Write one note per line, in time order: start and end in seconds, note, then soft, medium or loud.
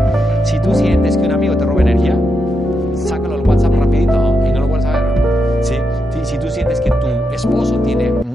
0.00 0.11 E3 soft
0.00 0.10 A3 soft
0.00 0.11 C5 medium
0.07 0.89 A1 medium
0.14 0.66 D5 medium
0.63 1.76 G3 soft
0.63 1.78 A3 soft
0.71 1.80 C4 soft
0.71 1.82 D4 soft
0.71 3.20 C5 medium
0.92 1.73 D#2 medium
1.74 3.43 D2 medium
1.74 3.45 F#3 soft
1.79 3.45 A#3 soft
1.79 3.47 C4 soft
1.86 3.48 F4 soft
2.64 3.31 F#4 soft
3.05 3.65 G#4 soft
3.45 5.12 G1 medium
3.45 6.85 G3 soft
3.45 6.86 A#3 soft
3.45 6.87 C4 soft
3.50 6.88 F4 soft
4.08 4.88 E5 medium
4.94 5.19 D5 medium
5.16 6.56 A#1 medium
5.24 6.68 A#4 medium
6.61 6.85 A#1 soft
6.66 6.90 C5 medium
6.86 8.22 B1 medium
6.91 8.15 D5 medium
7.44 8.22 A3 soft
7.44 8.22 B3 soft
7.44 8.22 D4 soft
7.48 8.22 F4 soft
7.74 8.14 A4 soft
7.95 8.22 B4 soft
8.17 8.22 D5 soft